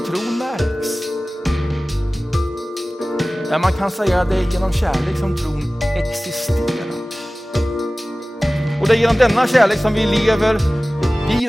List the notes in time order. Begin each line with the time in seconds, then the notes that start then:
Already playing: A#3 D4 F4 A4
0.15 open hi-hat, tambourine
0.40 tambourine
0.58 A#3 D4 F4 A4, kick, closed hi-hat, tambourine
0.83 tambourine
1.02 closed hi-hat, tambourine
1.27 tambourine
1.45 D2 F4, snare, closed hi-hat, tambourine
1.70 snare
1.89 G1, closed hi-hat, tambourine
2.13 A#1, closed hi-hat, tambourine
2.33 F4, kick, closed hi-hat, tambourine
2.57 tambourine
2.76 closed hi-hat, tambourine
2.99 A#3 D4 F4 A4, tambourine
3.19 A4, snare, closed hi-hat, tambourine
3.45 tambourine
3.63 kick, closed hi-hat, tambourine
3.88 tambourine
4.05 G1 A#3 D4 F4 A#4, kick, closed hi-hat, tambourine
4.31 snare
4.51 closed hi-hat, tambourine
4.74 kick, tambourine
4.93 D2 F4, snare, closed hi-hat, tambourine
5.37 G1, closed hi-hat, tambourine
5.61 A#1, tambourine
5.81 G1 D5, closed hi-hat, tambourine
6.05 tambourine
6.24 closed hi-hat, tambourine
6.47 A#3 D4 F4 A#4, kick, tambourine
6.68 F4, snare, closed hi-hat, tambourine
6.91 tambourine
7.11 open hi-hat, tambourine
7.35 tambourine
7.53 A#3 D4 F4 A#4, kick, closed hi-hat, tambourine
7.79 tambourine
7.98 closed hi-hat, tambourine
8.22 tambourine
8.41 D2 D5, snare, closed hi-hat, tambourine
8.67 snare
8.85 G1, snare, closed hi-hat, tambourine
9.09 A#1, snare, closed hi-hat, tambourine
9.29 F4, snare, closed hi-hat, tambourine
9.52 snare, closed hi-hat, tambourine
9.71 G1, closed hi-hat, tambourine
9.95 A#3 D4 F4 A#4, tambourine
10.15 F4, snare, closed hi-hat, tambourine
10.39 tambourine
10.59 D2, kick, closed hi-hat, tambourine
10.83 tambourine
11.01 G1 A#2 G3 D4 F4 G4 A4 F5 A5, kick, closed hi-hat, tambourine
11.28 snare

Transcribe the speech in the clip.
tron märks. Ja, man kan säga att det är genom kärlek som tron existerar. Och det är genom denna kärlek som vi lever i